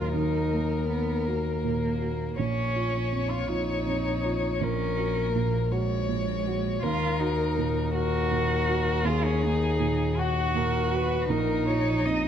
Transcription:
Already playing: D#2 A#2 F#3 F4 F#4 A#4
0.14 D#2 D#4
0.53 A#3
0.89 B3
1.25 A#3 F#4
1.64 A#2
2.01 F#4
2.37 A#1 C#4 C#5
2.76 F4
3.12 F2
3.30 F4
3.48 D#4 F4
3.86 F2
4.25 F4
4.60 A#1 C#4 A#4
4.97 F#4
5.33 A#2 A#3
5.71 G#3 F#4 C#5
6.09 A#2
6.47 F#4
6.83 D#2 F4 A#4
7.19 D#4 F#4
7.58 A#2
7.94 F#4 A#4
8.31 A#2
8.69 F#4
9.05 D#2 F4 G#4
9.25 C#4
9.42 A#3 D#4
9.80 A#2
10.17 F#4
10.55 A#2 A#4
10.91 F#4 B4
11.29 A#1 D#4 A#4
11.68 F4 C#5
12.05 F2 D#5

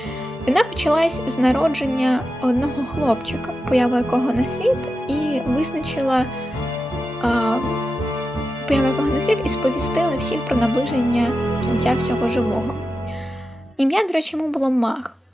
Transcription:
Already playing: A3 D4 A4 D5 A5 C#6
0.03 D2 D3 A3 G4 D5 F5
0.40 D2 D3 A3 D5 F5
0.76 D2 A3 D4 F4 D5 F5
1.11 D2 D3 A3 D5 F5
1.47 D2 D3 A3 D5 F5
1.83 D2 A3 D4 D5 F5
2.19 E1 E2 G#3 B4 E5 G#5
2.56 E1 E2 G#3 E4 B4 G#5
2.92 E1 E2 E3 G#3 B4 G#5 E6
3.28 E1 E2 G#3 B4 G#5
3.64 E1 E2 G#3 G#4 B4 G#5
4.00 E1 E2 E3 G#3 B4 G#5
4.36 E1 E2 G#3 F#4 B4 G#5
4.72 E1 E2 G#3 B4 G#5
5.09 E1 E2 E3 G#3 E4 B4 G#5
5.46 E1 E2 G#3 B4 G#5 C#6
5.82 E1 E2 G#3 B4 G#5
6.18 E1 E2 E3 G#3 B4 G#5
6.54 D2 D3 A3 A4 D5 F5 A5
6.90 D2 D3 A3 F4 D5 F5
7.26 D2 A3 D4 D5 F5
7.62 D2 D3 A3 A4 D5 F5 A5
7.98 D2 D3 A3 A4 D5 F5
8.35 D2 A3 D4 D5 F5
8.71 D2 D3 A3 G4 D5 F5 D6
9.07 D2 D3 A3 D5 F5
9.43 D2 A3 D4 F4 D5 F5
9.79 D2 D3 A3 D5 F5
10.15 D2 D3 A3 D5 F5
10.51 D2 A3 D4 D5 F5
10.87 E1 E2 G#3 B4 E5 G#5
10.91 E5
11.24 E2 G#4
11.61 E3 F#4
11.97 E2 C#6
12.33 F#1 E2 F#2
12.69 E3
13.05 reverse cymbal

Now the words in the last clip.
Вона почалась з народження одного хлопчика, поява якого на світ, і визначила а, поява якого на світ і сповістила всіх про наближення кінця всього живого. Ім'я, до речі, йому було Мах,